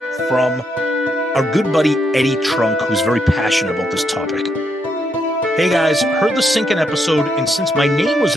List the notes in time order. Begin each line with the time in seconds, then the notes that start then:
Already playing: D4 B4
0.18 E4 B4
0.48 E4
0.76 D4 B4
1.06 E4
1.35 C4 A4
1.64 D4 G4
2.22 D4
2.51 E4 B4
2.80 E4
2.95 C5
3.10 D4 B4
3.39 E4
3.68 C4 A4
3.97 D4
4.27 G4
4.55 D4
4.84 E4
5.14 E4
5.42 D4 A4
5.71 E4 D5
6.00 C4
6.29 D4 C5
6.59 B4
6.88 D4 A4
7.17 E4
7.47 E4
7.76 D4 A4
8.05 E4 D5